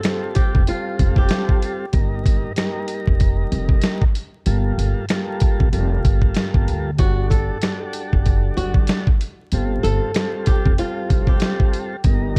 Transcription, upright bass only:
0, 0, Header, 1, 2, 480
1, 0, Start_track
1, 0, Tempo, 631579
1, 1474, Time_signature, 4, 2, 24, 8
1, 9410, End_track
2, 0, Start_track
2, 0, Title_t, "Upright bass"
2, 0, Program_c, 0, 32
2, 418, Note_on_c, 0, 29, 102
2, 493, Note_off_c, 0, 29, 0
2, 756, Note_on_c, 0, 29, 84
2, 937, Note_off_c, 0, 29, 0
2, 1472, Note_on_c, 0, 31, 100
2, 1836, Note_off_c, 0, 31, 0
2, 2337, Note_on_c, 0, 29, 91
2, 2594, Note_off_c, 0, 29, 0
2, 2675, Note_on_c, 0, 29, 97
2, 2856, Note_off_c, 0, 29, 0
2, 3393, Note_on_c, 0, 31, 107
2, 3575, Note_off_c, 0, 31, 0
2, 3632, Note_on_c, 0, 31, 89
2, 3737, Note_off_c, 0, 31, 0
2, 4259, Note_on_c, 0, 29, 91
2, 4334, Note_off_c, 0, 29, 0
2, 4353, Note_on_c, 0, 29, 92
2, 4535, Note_off_c, 0, 29, 0
2, 4597, Note_on_c, 0, 31, 96
2, 4778, Note_off_c, 0, 31, 0
2, 4973, Note_on_c, 0, 31, 89
2, 5050, Note_off_c, 0, 31, 0
2, 5073, Note_on_c, 0, 38, 92
2, 5313, Note_on_c, 0, 31, 99
2, 5325, Note_off_c, 0, 38, 0
2, 5677, Note_off_c, 0, 31, 0
2, 6179, Note_on_c, 0, 30, 88
2, 6436, Note_off_c, 0, 30, 0
2, 6516, Note_on_c, 0, 30, 88
2, 6697, Note_off_c, 0, 30, 0
2, 7237, Note_on_c, 0, 31, 93
2, 7418, Note_off_c, 0, 31, 0
2, 7477, Note_on_c, 0, 31, 99
2, 7580, Note_off_c, 0, 31, 0
2, 8100, Note_on_c, 0, 29, 101
2, 8174, Note_off_c, 0, 29, 0
2, 8438, Note_on_c, 0, 29, 82
2, 8618, Note_off_c, 0, 29, 0
2, 9155, Note_on_c, 0, 31, 103
2, 9410, Note_off_c, 0, 31, 0
2, 9410, End_track
0, 0, End_of_file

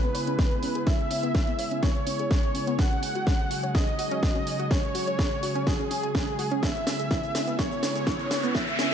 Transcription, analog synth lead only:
0, 0, Header, 1, 2, 480
1, 0, Start_track
1, 0, Key_signature, 4, "minor"
1, 0, Tempo, 480000
1, 868, Time_signature, 4, 2, 24, 8
1, 8935, End_track
2, 0, Start_track
2, 0, Title_t, "Analog synth lead"
2, 0, Program_c, 0, 81
2, 0, Note_on_c, 0, 71, 103
2, 868, Note_on_c, 0, 76, 127
2, 883, Note_off_c, 0, 71, 0
2, 1828, Note_on_c, 0, 73, 112
2, 1843, Note_off_c, 0, 76, 0
2, 2788, Note_on_c, 0, 78, 123
2, 2803, Note_off_c, 0, 73, 0
2, 3742, Note_off_c, 0, 78, 0
2, 3748, Note_on_c, 0, 75, 110
2, 4709, Note_on_c, 0, 73, 120
2, 4724, Note_off_c, 0, 75, 0
2, 5667, Note_on_c, 0, 68, 107
2, 5682, Note_off_c, 0, 73, 0
2, 6628, Note_on_c, 0, 76, 124
2, 6643, Note_off_c, 0, 68, 0
2, 7581, Note_off_c, 0, 76, 0
2, 7587, Note_on_c, 0, 73, 108
2, 8547, Note_on_c, 0, 76, 124
2, 8562, Note_off_c, 0, 73, 0
2, 8935, Note_off_c, 0, 76, 0
2, 8935, End_track
0, 0, End_of_file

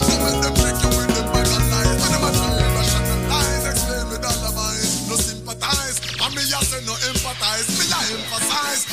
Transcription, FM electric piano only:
0, 0, Header, 1, 2, 480
1, 0, Start_track
1, 0, Key_signature, 5, "major"
1, 0, Tempo, 504202
1, 559, Time_signature, 4, 2, 24, 8
1, 7981, End_track
2, 0, Start_track
2, 0, Title_t, "FM electric piano"
2, 0, Program_c, 0, 5
2, 0, Control_c, 0, 64, 127
2, 0, Note_on_c, 0, 49, 63
2, 0, Note_on_c, 0, 61, 82
2, 0, Note_on_c, 0, 68, 76
2, 0, Note_on_c, 0, 70, 48
2, 0, Note_on_c, 0, 71, 73
2, 0, Note_on_c, 0, 73, 86
2, 0, Note_on_c, 0, 76, 97
2, 0, Note_on_c, 0, 78, 85
2, 194, Note_off_c, 0, 61, 0
2, 194, Note_on_c, 0, 61, 76
2, 199, Note_off_c, 0, 68, 0
2, 199, Note_on_c, 0, 68, 69
2, 202, Note_off_c, 0, 71, 0
2, 202, Note_on_c, 0, 71, 70
2, 206, Note_off_c, 0, 76, 0
2, 206, Note_on_c, 0, 76, 81
2, 429, Note_off_c, 0, 61, 0
2, 432, Note_off_c, 0, 68, 0
2, 433, Note_off_c, 0, 71, 0
2, 435, Note_off_c, 0, 76, 0
2, 551, Note_on_c, 0, 59, 77
2, 556, Note_on_c, 0, 47, 68
2, 556, Note_on_c, 0, 66, 69
2, 558, Note_off_c, 0, 70, 0
2, 558, Note_on_c, 0, 70, 70
2, 561, Note_on_c, 0, 75, 84
2, 570, Control_c, 0, 64, 0
2, 571, Note_off_c, 0, 73, 0
2, 574, Note_off_c, 0, 49, 0
2, 574, Note_off_c, 0, 78, 0
2, 710, Note_off_c, 0, 59, 0
2, 712, Note_off_c, 0, 66, 0
2, 714, Note_off_c, 0, 70, 0
2, 715, Note_off_c, 0, 75, 0
2, 756, Control_c, 0, 64, 127
2, 792, Note_on_c, 0, 59, 78
2, 796, Note_on_c, 0, 66, 73
2, 797, Note_on_c, 0, 70, 72
2, 802, Note_on_c, 0, 75, 84
2, 1106, Note_off_c, 0, 59, 0
2, 1108, Note_off_c, 0, 66, 0
2, 1109, Note_off_c, 0, 70, 0
2, 1111, Note_off_c, 0, 75, 0
2, 1239, Note_off_c, 0, 47, 0
2, 1275, Note_on_c, 0, 47, 77
2, 1277, Note_on_c, 0, 66, 69
2, 1283, Note_on_c, 0, 70, 69
2, 1287, Note_on_c, 0, 75, 85
2, 1587, Note_off_c, 0, 47, 0
2, 1589, Note_off_c, 0, 66, 0
2, 1591, Note_off_c, 0, 70, 0
2, 1593, Note_off_c, 0, 75, 0
2, 1753, Note_on_c, 0, 59, 76
2, 1758, Note_on_c, 0, 66, 68
2, 1761, Note_on_c, 0, 70, 71
2, 1762, Note_on_c, 0, 73, 82
2, 1989, Note_off_c, 0, 59, 0
2, 1991, Note_off_c, 0, 66, 0
2, 1993, Note_off_c, 0, 70, 0
2, 1993, Note_off_c, 0, 73, 0
2, 2111, Note_on_c, 0, 59, 69
2, 2111, Note_on_c, 0, 66, 66
2, 2117, Note_on_c, 0, 70, 62
2, 2118, Note_on_c, 0, 75, 78
2, 2348, Note_off_c, 0, 59, 0
2, 2348, Note_off_c, 0, 66, 0
2, 2351, Note_off_c, 0, 70, 0
2, 2352, Note_off_c, 0, 75, 0
2, 2450, Note_on_c, 0, 47, 69
2, 2467, Note_on_c, 0, 66, 59
2, 2473, Note_on_c, 0, 35, 66
2, 2483, Note_on_c, 0, 70, 61
2, 2493, Control_c, 0, 64, 0
2, 2495, Note_on_c, 0, 75, 71
2, 2643, Control_c, 0, 64, 127
2, 5929, Note_off_c, 0, 47, 0
2, 5946, Note_off_c, 0, 66, 0
2, 5953, Note_off_c, 0, 35, 0
2, 5962, Note_off_c, 0, 70, 0
2, 5975, Note_off_c, 0, 75, 0
2, 7981, End_track
0, 0, End_of_file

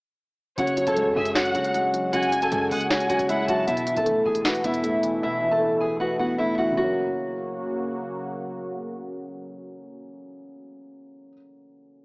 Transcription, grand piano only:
0, 0, Header, 1, 2, 480
1, 0, Start_track
1, 0, Tempo, 387097
1, 719, Time_signature, 4, 2, 24, 8
1, 14936, End_track
2, 0, Start_track
2, 0, Title_t, "Grand piano"
2, 0, Program_c, 0, 0
2, 719, Note_on_c, 0, 49, 101
2, 926, Control_c, 0, 64, 127
2, 962, Note_on_c, 0, 54, 92
2, 1198, Note_on_c, 0, 56, 92
2, 1681, Note_on_c, 0, 73, 100
2, 1919, Note_off_c, 0, 49, 0
2, 1919, Note_on_c, 0, 61, 86
2, 2142, Note_off_c, 0, 56, 0
2, 2160, Note_off_c, 0, 54, 0
2, 2161, Note_on_c, 0, 56, 91
2, 2398, Note_on_c, 0, 54, 77
2, 2639, Note_on_c, 0, 49, 93
2, 2859, Note_off_c, 0, 54, 0
2, 2878, Note_on_c, 0, 54, 72
2, 2880, Note_off_c, 0, 73, 0
2, 3100, Note_off_c, 0, 56, 0
2, 3118, Note_on_c, 0, 56, 91
2, 3119, Note_off_c, 0, 61, 0
2, 3594, Note_on_c, 0, 73, 95
2, 3838, Note_on_c, 0, 61, 88
2, 3839, Note_off_c, 0, 49, 0
2, 4060, Note_off_c, 0, 56, 0
2, 4078, Note_off_c, 0, 54, 0
2, 4078, Note_on_c, 0, 56, 92
2, 4320, Note_on_c, 0, 54, 85
2, 4557, Note_off_c, 0, 73, 0
2, 4558, Note_off_c, 0, 56, 0
2, 4558, Note_off_c, 0, 61, 0
2, 4558, Note_on_c, 0, 47, 97
2, 4559, Note_off_c, 0, 54, 0
2, 4574, Control_c, 0, 64, 0
2, 4797, Note_on_c, 0, 52, 87
2, 4818, Control_c, 0, 64, 127
2, 5039, Note_on_c, 0, 57, 93
2, 5518, Note_on_c, 0, 71, 92
2, 5758, Note_off_c, 0, 47, 0
2, 5758, Note_on_c, 0, 59, 91
2, 5979, Note_off_c, 0, 57, 0
2, 5997, Note_on_c, 0, 57, 90
2, 5998, Note_off_c, 0, 52, 0
2, 6240, Note_on_c, 0, 52, 89
2, 6478, Note_on_c, 0, 47, 98
2, 6698, Note_off_c, 0, 52, 0
2, 6717, Note_on_c, 0, 52, 81
2, 6718, Note_off_c, 0, 71, 0
2, 6941, Note_off_c, 0, 57, 0
2, 6958, Note_off_c, 0, 59, 0
2, 6959, Note_on_c, 0, 57, 89
2, 7437, Note_on_c, 0, 71, 94
2, 7678, Note_off_c, 0, 47, 0
2, 7679, Note_on_c, 0, 59, 91
2, 7902, Note_off_c, 0, 57, 0
2, 7918, Note_off_c, 0, 52, 0
2, 7920, Note_on_c, 0, 57, 88
2, 8161, Note_on_c, 0, 52, 80
2, 8325, Note_on_c, 0, 49, 85
2, 8374, Note_on_c, 0, 54, 78
2, 8398, Note_off_c, 0, 71, 0
2, 8399, Note_off_c, 0, 57, 0
2, 8399, Note_off_c, 0, 59, 0
2, 8400, Note_off_c, 0, 52, 0
2, 8412, Control_c, 0, 64, 0
2, 8424, Note_on_c, 0, 58, 77
2, 8474, Note_on_c, 0, 61, 94
2, 8606, Control_c, 0, 64, 127
2, 13996, Note_off_c, 0, 49, 0
2, 14037, Note_off_c, 0, 54, 0
2, 14062, Note_off_c, 0, 58, 0
2, 14087, Note_off_c, 0, 61, 0
2, 14936, End_track
0, 0, End_of_file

